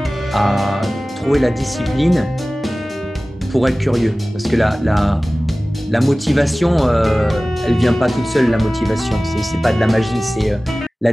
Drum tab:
CC |x------|-------|-------|-------|
HH |-xxxxxx|xxxxxxx|xxxxxxx|xxxxxxx|
SD |--oo--o|---o---|-o-o---|---o---|
BD |o----oo|o----oo|o----oo|o----oo|

CC |-------|-------|
HH |xxxxxxx|xxxxxxx|
SD |--ooo--|---o--o|
BD |o----oo|o----oo|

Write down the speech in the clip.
à trouver la discipline pour être curieux. Parce que la, la, la motivation, euh, elle vient pas toute seule, la motivation. C'est, c'est pas de la magie, c'est euh, la